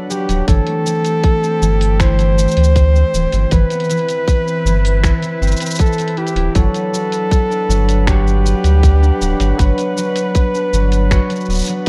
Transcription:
Already playing: G3 B3 D4 F#4 B4 F#5
0.10 F#3 G4, shaker
0.29 D1 F#3, closed hi-hat, shaker
0.47 G1 E3 A3 C4 G4 A4, kick, closed hi-hat, shaker
0.67 A3, closed hi-hat
0.86 E3, shaker
1.05 closed hi-hat, shaker
1.24 kick, closed hi-hat
1.43 C4, shaker
1.61 G1 E3, shaker
1.81 closed hi-hat, shaker
2.00 E4 C5, finger snap, kick, closed hi-hat, shaker
2.19 E3, closed hi-hat, shaker
2.38 A3, shaker
2.48 shaker
2.51 shaker
2.57 D2 E3, closed hi-hat
2.64 shaker
2.76 kick, closed hi-hat, shaker
2.95 C4, shaker
3.14 D1 E3, shaker
3.32 G1 E3, closed hi-hat, shaker
3.51 G1 E3 E4 B4, kick, closed hi-hat, shaker
3.70 B3, closed hi-hat, shaker
3.80 closed hi-hat, shaker
3.90 E3, closed hi-hat, shaker
3.99 closed hi-hat
4.09 closed hi-hat, shaker
4.28 kick, closed hi-hat, shaker
4.47 C4, shaker
4.65 G1 E3, shaker
4.85 closed hi-hat, shaker
5.04 E4, finger snap, kick, closed hi-hat, shaker
5.23 E3, closed hi-hat, shaker
5.42 G1 C4, shaker
5.47 shaker
5.52 shaker
5.56 closed hi-hat, shaker
5.61 C4, shaker
5.66 shaker
5.68 shaker
5.70 shaker
5.74 shaker
5.79 A4, kick, closed hi-hat
5.86 shaker
5.93 shaker
5.98 C4, closed hi-hat, shaker
6.08 closed hi-hat
6.17 E4 G4, closed hi-hat
6.27 closed hi-hat, shaker
6.36 D1 E4, closed hi-hat
6.55 G1 F#3 D4 A4 B4 F#5, kick, closed hi-hat, shaker
6.74 B3, closed hi-hat, shaker
6.94 F#3, shaker
7.12 closed hi-hat, shaker
7.31 kick, closed hi-hat, shaker
7.50 D4, shaker
7.69 G1 F#3, shaker
7.89 closed hi-hat, shaker
8.07 F#4 G4, finger snap, kick, closed hi-hat, shaker
8.26 F#3, shaker
8.45 B3, shaker
8.64 D2 G3, closed hi-hat, shaker
8.83 kick, closed hi-hat, shaker
9.02 D4, shaker
9.21 D1 F#3, shaker
9.40 G1 F#3, closed hi-hat, shaker
9.58 G1 F#3 B4, kick, closed hi-hat, shaker
9.78 B3, closed hi-hat, shaker
9.97 F#3, shaker
10.16 closed hi-hat, shaker
10.35 kick, closed hi-hat, shaker
10.54 D4, shaker
10.73 G1 F#3, shaker
10.92 closed hi-hat, shaker
11.11 F#4, finger snap, kick, closed hi-hat, shaker
11.30 F#3, closed hi-hat, shaker
11.36 shaker
11.40 shaker
11.45 D1, shaker
11.49 B3, shaker
11.52 shaker
11.54 shaker
11.57 shaker
11.59 shaker
11.61 shaker
11.64 shaker
11.66 closed hi-hat, shaker
11.68 F#3, shaker

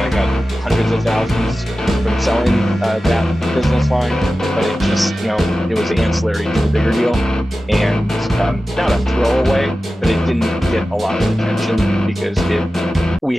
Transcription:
0.12 C2 C3 A#3 E4 A4, kick, ride
0.49 snare, ride
0.70 A1 C3 A#3 E4 A4, kick, snare, ride
1.07 C3 A#3 E4 A4, snare, ride
1.29 A#1 C3 A#3 E4 A4, kick, ride
1.49 muted overdriven electric guitar stroke
1.66 snare, ride
1.79 C3 A#3 E4 A4
1.87 C2, kick, snare, ride
2.08 C3 A#3 E4 A4
2.25 C3 A#3 E4 A4, snare, ride
2.46 G2 F3 B3 E4, kick, ride
2.84 snare, ride
3.04 E2 G2 F3 B3 E4, kick, snare, ride
3.41 G2 F3 B3 E4, snare, ride
3.63 D2 D3 C4 F#4 B4, kick, ride
3.81 muted overdriven electric guitar stroke
4.01 snare, ride
4.10 D3 C4 F#4 B4
4.22 F#2, kick, snare
4.40 D3 C4 F#4 B4, snare
4.59 D3 C4 F#4 B4, snare
4.80 G2 F3 B3 E4, kick, snare, crash
5.17 snare, closed hi-hat
5.38 F2 G2 F3 B3 E4, kick, snare, closed hi-hat
5.76 G2 F3 B3 E4, snare, closed hi-hat
5.97 E2 G2 F3 B3 E4, kick, snare, closed hi-hat
6.17 muted overdriven electric guitar stroke
6.34 snare, closed hi-hat
6.46 G2 F3 B3 E4
6.55 D2, kick, snare, closed hi-hat
6.76 G2 F3 B3 E4
6.92 G2 F3 B3 E4, muted fingered electric bass stroke, snare, closed hi-hat
7.14 C2 C3 A#3 E4 A4, kick, snare, closed hi-hat
7.51 snare, closed hi-hat
7.72 A1 C3 A#3 E4 A4, kick, snare, closed hi-hat
8.09 C3 A#3 E4 A4, snare, closed hi-hat
8.30 A#1 C3 A#3 E4 A4, kick, snare, closed hi-hat
8.48 muted overdriven electric guitar stroke
8.67 snare, closed hi-hat
8.77 C3 A#3 E4 A4
8.88 C2, kick, snare, closed hi-hat
9.06 C3 A#3 E4 A4
9.24 C3 A#3 E4 A4, snare, closed hi-hat
9.45 G2 F3 B3 E4, kick, snare, closed hi-hat
9.83 snare, closed hi-hat
10.03 E2 G2 F3 B3 E4, kick, snare, closed hi-hat
10.41 G2 F3 B3 E4, snare, closed hi-hat
10.62 F2 G2 F3 B3 E4, kick, snare, closed hi-hat
10.82 muted overdriven electric guitar stroke
10.99 snare, closed hi-hat
11.10 G2 F3 B3 E4
11.20 A2, kick, snare, closed hi-hat
11.39 G2 F3 B3 E4
11.57 G2 F3 B3 E4, snare, closed hi-hat
11.78 G2 F3 B3 E4, kick, snare, closed hi-hat
12.15 snare, closed hi-hat
12.36 F2 G2 F3 B3 E4, kick, snare, closed hi-hat
12.74 G2 F3 B3 E4, snare, closed hi-hat
12.95 E2 G2 F3 B3 E4, kick, snare, closed hi-hat
13.15 muted overdriven electric guitar stroke

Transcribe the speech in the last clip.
I got hundreds of thousands from selling uh, that business line, but it just you know it was ancillary to the bigger deal, and um, not a throwaway, but it didn't get a lot of attention because it we